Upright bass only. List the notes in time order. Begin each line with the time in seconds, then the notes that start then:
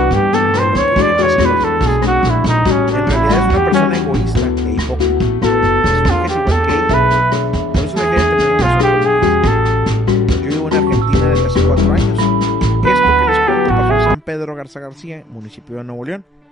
0.11 G2
0.75 D2
0.96 E2
1.38 E2
1.81 B1
2.23 A#1
2.44 A#1
2.66 A1
3.07 A1
3.50 E2
4.14 A1
4.35 D2
4.77 D2
5.20 A1
5.42 A1
5.62 F#1
5.84 E1
6.05 E2
6.47 E2
6.89 B1
7.53 E2
7.74 E2
8.16 E2
8.59 B1
9.22 E2
9.44 A1
9.86 A1
10.29 E2
10.92 A1
11.13 E1
11.56 E1
11.98 A1
12.61 A1
12.83 D2
13.05 D2
13.68 A1
14.10 G#1